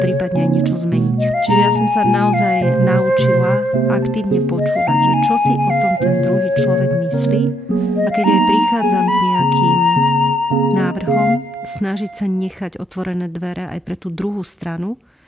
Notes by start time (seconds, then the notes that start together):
Already playing: C3 C#3 A#3 G#4 C#5
0.34 C#3 A#3 C4 D#4 G#5
0.64 D#5
0.91 B2 G#3 A#3 F#4
1.19 D#5
1.34 F5
1.48 B2 G#3 A#3 G#4 A#5
1.70 A#5
1.76 G#5
2.04 B2 G#3 A#3 F4
2.19 G#5
2.33 F5
2.60 B2 C3 A3 G4 C5
3.18 B2 C3 A3 G4
3.73 C3 A3 B3 G4 E5
4.02 A5
4.30 C#3 A#3 C4 G#4
4.58 D#5
4.76 F5
4.87 C#3 A#3 C4 D#4 A#5
5.14 G#5
5.45 C#3 A#3 C4 G#4
5.57 G#5
5.70 F5
5.99 C3 C#3 A#3 F4 C#5
6.57 C3 C#3 A#3 G#4
7.12 C#3 A#3 C4 A#4
7.69 F#3 A#3 B3 G#4
7.97 D#5
8.11 F5
8.24 F#3 A#3 B3 D#4 A#5
8.79 F#3 B3 G#5
8.83 A#3 G#4
9.08 B5
9.35 C#3 A#5
9.39 A#3 C4 G#4
9.95 C#3 A#3 C4 G#4
10.50 C#3 A#3 C4 G#4 F5
10.80 D#5
11.07 C#3 A#3 C4 G#4 F5